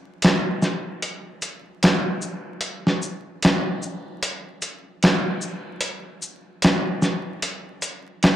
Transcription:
0.22 finger snap medium
0.22 snare loud
0.22 closed hi-hat medium
0.62 snare soft
0.62 shaker soft
1.02 closed hi-hat medium
1.42 closed hi-hat soft
1.42 shaker soft
1.83 finger snap loud
1.83 snare loud
1.83 closed hi-hat medium
2.22 shaker soft
2.61 closed hi-hat medium
2.87 snare soft
3.02 shaker soft
3.43 finger snap medium
3.43 snare loud
3.43 closed hi-hat medium
3.82 shaker soft
4.23 closed hi-hat medium
4.62 closed hi-hat soft
4.62 shaker medium
5.03 finger snap loud
5.03 snare loud
5.03 closed hi-hat medium
5.41 shaker soft
5.81 closed hi-hat medium
6.22 shaker medium
6.62 finger snap medium
6.62 snare loud
6.62 closed hi-hat medium
7.02 snare soft
7.02 shaker soft
7.42 closed hi-hat medium
7.82 closed hi-hat soft
7.82 shaker soft
8.23 finger snap loud
8.23 snare loud
8.23 closed hi-hat medium

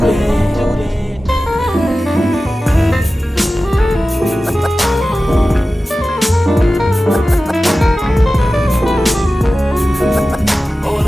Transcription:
0.01 0.13 A#3 medium
0.08 0.37 C2 medium
0.08 0.28 G#3 medium
0.28 0.94 D4 medium
0.37 0.66 G#1 medium
0.55 0.66 G#3 medium
0.55 0.66 A#3 soft
0.55 0.66 C4 medium
0.55 0.66 D4 medium
0.55 0.66 F4 medium
0.67 0.77 A#1 medium
0.77 0.85 G#1 medium
0.86 0.95 F1 medium
0.96 1.25 C2 medium
1.25 1.54 D2 medium
1.25 1.44 C5 loud
1.46 1.60 A#4 loud
1.55 1.84 E2 medium
1.55 1.70 B4 loud
1.68 1.79 G4 medium
1.74 2.12 G3 medium
1.74 2.12 B3 medium
1.74 2.13 C4 medium
1.74 2.13 D4 medium
1.74 2.13 E4 medium
1.78 1.89 E4 medium
1.84 2.13 F2 medium
1.84 2.04 C4 medium
2.05 2.17 D4 loud
2.14 2.31 G2 medium
2.14 2.32 G3 medium
2.14 2.32 B3 medium
2.14 2.32 C4 medium
2.14 2.32 D4 medium
2.14 2.35 E4 medium
2.14 2.32 E4 medium
2.32 2.48 D4 medium
2.32 muted upright bass stroke soft
2.45 2.73 A2 medium
2.45 2.60 B3 medium
2.61 2.76 D4 medium
2.73 3.02 G2 medium
2.73 2.91 E4 loud
2.92 2.99 C4 loud
3.03 3.31 E2 medium
3.33 3.61 D2 medium
3.33 3.66 F4 medium
3.61 3.90 C2 medium
3.61 3.80 G4 medium
3.79 3.97 A4 medium
3.92 4.20 B1 medium
3.96 4.41 E4 medium
4.20 4.49 A1 medium
4.20 4.51 F3 medium
4.20 4.50 A3 medium
4.20 4.50 C4 soft
4.20 4.51 E4 soft
4.20 4.51 G4 medium
4.50 4.79 F1 medium
4.54 4.85 G#4 medium
4.79 5.08 C2 medium
4.83 5.02 A#4 loud
5.01 5.14 C5 loud
5.09 5.38 A#1 medium
5.09 5.59 G4 medium
5.27 5.66 G#3 medium
5.27 5.66 A#3 medium
5.27 5.67 C4 medium
5.27 5.67 D4 soft
5.27 5.67 F4 medium
5.40 5.68 F2 medium
5.69 5.98 D#2 medium
5.90 6.03 D5 loud
5.99 6.27 D2 medium
5.99 6.19 C5 loud
6.18 6.34 A4 medium
6.28 6.56 F2 medium
6.32 6.47 A#4 loud
6.46 6.84 G3 medium
6.46 6.85 A#3 medium
6.46 6.85 D4 medium
6.46 6.63 D4 medium
6.46 6.85 D#4 medium
6.46 6.85 F4 medium
6.57 6.85 A2 medium
6.62 6.77 F4 medium
6.79 6.93 A#4 loud
6.86 7.15 G2 medium
6.92 7.07 A4 medium
7.06 7.16 G3 medium
7.06 7.16 A#3 medium
7.06 7.16 D4 medium
7.06 7.16 F4 medium
7.06 7.24 G4 medium
7.06 7.16 A4 medium
7.16 7.45 D2 medium
7.22 7.40 F4 medium
7.38 7.48 D#4 medium
7.45 7.74 F#2 medium
7.53 7.61 E4 medium
7.64 7.74 E3 medium
7.64 7.74 A#3 medium
7.64 7.75 C#4 medium
7.64 7.75 D#4 medium
7.64 7.75 F#4 medium
7.75 7.92 D#2 medium
7.81 7.95 A#4 medium
7.93 8.11 G#4 medium
7.93 muted upright bass stroke soft
8.04 8.33 C2 medium
8.09 8.25 A4 medium
8.26 8.40 C5 loud
8.34 8.63 A1 medium
8.38 8.53 B4 loud
8.53 8.70 D5 loud
8.64 8.81 B1 medium
8.64 8.84 C5 medium
8.82 9.21 F3 medium
8.82 9.21 A3 medium
8.82 9.21 C4 medium
8.82 9.21 E4 medium
8.82 9.21 G4 medium
8.82 muted upright bass stroke soft
8.86 8.99 B4 loud
8.93 9.22 C2 medium
8.98 9.13 A4 medium
9.14 9.28 G4 medium
9.23 9.51 D#2 medium
9.23 9.42 F#4 medium
9.43 9.55 A#3 medium
9.51 9.80 C#2 medium
9.51 9.74 C#4 medium
9.72 10.42 F#4 medium
9.82 9.99 C2 medium
9.99 10.39 G#3 medium
9.99 10.39 A#3 medium
9.99 10.39 C4 medium
9.99 10.39 D#4 medium
9.99 10.39 F#4 medium
9.99 muted upright bass stroke soft
10.11 10.39 D#2 medium
10.40 10.50 G#2 medium
10.50 10.59 F2 medium
10.60 10.69 C#2 medium

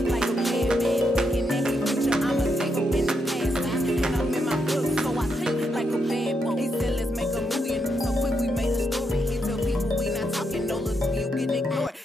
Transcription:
0.00 0.22 C4 medium
0.05 0.38 F4 medium
0.05 0.38 G#4 medium
0.21 0.54 A#3 medium
0.21 0.54 G4 medium
0.21 clap medium
0.37 0.69 A#3 medium
0.37 0.86 G5 medium
0.37 clap soft
0.53 1.00 A#4 medium
0.53 1.00 C5 medium
0.69 1.02 A#3 medium
0.69 1.17 A#4 medium
0.69 clap soft
0.85 1.34 C5 medium
0.85 1.17 C#5 medium
1.01 1.17 A#4 medium
1.01 1.49 C5 medium
1.17 1.33 F4 medium
1.17 clap medium
1.49 1.81 C#3 medium
1.49 1.97 C#4 medium
1.49 clap soft
1.65 1.97 C#3 medium
1.65 2.13 G#4 medium
1.65 clap soft
1.81 2.13 G#3 medium
1.81 1.95 C#4 medium
1.97 2.29 C#4 medium
1.97 2.29 F4 medium
2.12 2.45 F3 medium
2.12 2.45 D#4 medium
2.12 clap medium
2.29 2.61 F3 medium
2.29 2.77 C#5 medium
2.29 clap soft
2.45 2.92 F4 medium
2.45 2.91 G4 medium
2.61 2.93 F3 medium
2.61 3.09 F4 medium
2.61 clap soft
2.77 3.25 G4 medium
2.77 3.09 G#4 medium
2.93 3.25 F4 medium
2.93 3.40 G4 medium
3.09 3.41 C4 medium
3.09 clap medium
3.41 3.72 C4 medium
3.41 3.88 F4 medium
3.41 clap soft
3.56 3.88 F3 medium
3.56 4.04 C5 medium
3.56 clap soft
3.72 4.04 C4 medium
3.72 3.87 F4 medium
3.88 4.20 F4 medium
3.88 4.20 G#4 medium
4.04 4.36 D#3 medium
4.04 4.36 G4 medium
4.04 clap medium
4.20 4.52 D#3 medium
4.20 4.67 C5 medium
4.20 clap soft
4.36 4.82 D#4 medium
4.36 4.83 F4 medium
4.36 clap soft
4.51 4.83 D#3 medium
4.51 4.99 D#4 medium
4.51 clap soft
4.67 4.99 G4 medium
4.67 clap soft
4.83 5.15 D#4 medium
4.83 5.31 F4 medium
4.98 5.31 A#3 medium
4.98 clap medium
5.15 clap soft
5.31 5.61 A#3 medium
5.31 clap soft
5.46 5.78 D#3 medium
5.46 5.94 A#4 medium
5.46 clap soft
5.62 5.92 A#3 medium
5.62 5.77 D#4 medium
5.62 clap soft
5.77 6.10 D#4 medium
5.77 6.09 G4 medium
5.93 6.25 A#3 medium
5.93 6.26 F4 medium
6.10 6.58 G5 medium
6.26 6.74 C#5 medium
6.42 6.74 A#3 medium
6.57 6.87 C5 medium
6.73 7.05 A#4 medium
6.88 7.37 C5 medium
7.21 7.53 F3 medium
7.21 7.68 C#5 medium
7.37 7.85 G#4 medium
7.53 7.85 C4 medium
7.69 8.01 C#5 medium
7.84 8.16 A#3 medium
8.00 8.48 G5 medium
8.16 8.64 C#5 medium
8.32 8.64 A#3 medium
8.48 8.96 C5 medium
8.64 8.96 A#4 medium
8.79 9.27 G#4 medium
9.11 9.43 C#3 medium
9.11 9.57 A#4 medium
9.43 9.75 G#3 medium
9.58 9.91 A#4 medium
9.75 10.07 F3 medium
9.90 10.38 C#5 medium
10.06 10.54 G#4 medium
10.22 10.54 F3 medium
10.38 10.86 G4 medium
10.54 11.02 F4 medium
10.70 11.18 C5 medium
11.01 11.33 C3 medium
11.01 11.48 C#5 medium
11.17 11.65 G#4 medium
11.33 11.65 C4 medium
11.49 11.81 C#5 medium
11.65 11.87 D#3 medium
11.80 11.87 C5 medium

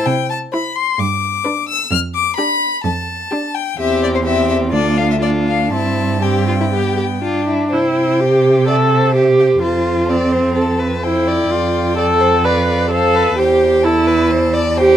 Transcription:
0.06 0.43 C3 medium
0.06 0.29 G5 medium
0.30 0.38 A5 medium
0.52 0.87 E4 soft
0.52 0.87 C5 soft
0.52 0.77 B5 medium
0.76 1.01 C6 medium
0.99 1.35 G2 medium
0.99 1.68 D6 medium
1.45 1.80 D4 soft
1.45 1.80 B4 soft
1.69 1.91 E6 medium
1.91 2.28 F2 medium
1.91 1.99 F6 medium
2.15 2.36 D6 medium
2.36 2.73 D4 medium
2.36 2.72 G4 soft
2.36 2.83 B5 medium
2.84 3.22 F2 medium
2.84 3.56 A5 medium
3.31 3.67 D4 medium
3.31 3.67 G4 soft
3.55 3.79 G5 medium
3.79 4.74 E2 soft
3.79 4.23 C4 soft
3.79 4.22 G4 soft
3.79 4.02 E5 medium
4.03 4.08 D5 medium
4.15 4.19 C5 medium
4.25 4.74 C4 medium
4.25 4.72 G4 soft
4.25 4.49 E5 medium
4.49 4.57 E5 medium
4.73 5.72 D2 soft
4.73 5.20 D4 soft
4.73 5.20 F4 soft
4.73 4.99 D5 medium
4.98 5.09 F5 medium
5.11 5.15 E5 medium
5.21 5.73 D4 soft
5.21 5.70 F4 soft
5.21 5.30 D5 medium
5.47 5.72 F5 medium
5.70 7.51 G2 soft
5.70 6.22 C4 soft
5.70 6.21 E4 soft
5.70 6.24 A5 medium
6.22 6.74 C4 soft
6.22 6.46 G4 soft
6.22 7.48 G5 soft
6.48 6.53 F4 soft
6.61 6.66 E4 soft
6.72 7.23 B3 soft
6.72 6.96 G4 soft
6.97 7.05 G4 soft
7.22 7.74 D4 medium
7.22 7.47 F4 soft
7.47 7.70 E4 soft
7.71 9.58 C3 soft
7.71 8.22 E4 soft
7.71 7.94 C5 soft
7.71 8.70 G5 soft
7.95 8.66 C5 soft
8.20 8.67 G4 medium
8.67 9.14 A4 medium
8.67 8.75 D5 soft
8.67 9.15 E5 soft
8.91 9.61 C5 soft
9.15 9.61 G4 medium
9.15 9.24 E5 soft
9.40 9.48 G5 soft
9.62 11.47 F2 soft
9.62 10.11 F4 medium
9.62 10.10 C5 soft
9.62 10.08 A5 soft
10.09 10.80 C4 medium
10.09 10.33 D5 soft
10.09 10.55 A5 soft
10.32 10.57 C5 soft
10.55 10.81 A4 soft
10.55 11.05 A5 soft
10.79 11.05 B4 soft
11.03 11.53 E4 medium
11.03 11.29 C5 soft
11.03 12.47 G5 soft
11.27 11.97 D5 soft
11.51 13.34 F2 medium
11.51 11.97 F4 medium
11.98 12.46 A4 medium
11.98 12.06 D5 soft
12.20 12.28 C5 soft
12.45 12.90 B4 medium
12.45 12.67 D5 medium
12.45 12.90 F5 soft
12.68 12.92 D5 soft
12.90 13.37 A4 medium
12.90 13.17 C5 soft
12.90 13.37 F5 soft
13.15 13.40 B4 medium
13.38 14.97 E2 medium
13.38 13.86 G4 medium
13.38 13.86 C5 medium
13.38 13.85 G5 soft
13.84 14.54 E4 medium
13.84 14.09 A4 medium
13.84 14.79 A5 medium
14.07 14.32 B4 medium
14.31 14.55 C5 medium
14.54 14.79 D5 medium
14.77 14.97 G4 medium
14.77 14.97 C5 medium
14.77 14.97 G5 soft

